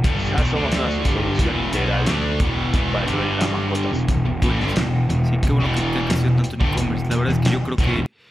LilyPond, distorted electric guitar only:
\new Staff \with { instrumentName = "Distorted electric guitar" } { \clef bass \time 4/4 \key e \minor \tempo 4 = 89 <g, d g>8 <e, b,>16 <d a d'>8. <g, d g>8 <e, b, e>8 <b, fis b>8 <d a d'>8 <e, b, e>8 | <e, b, e>8 <g, d g>4~ <g, d g>16 <e, b,>16 <e, b,>16 <e, b,>16 <a, e>16 <g, d>16 <e, b,>8 <e, b,>8 | <e, b,>16 <e, b, e>8. <e, b,>8 r16 <g, d>16 <e, b,>8 <e, b,>16 <e, b,>8 r16 <e, b,>16 <e, b,>16 | }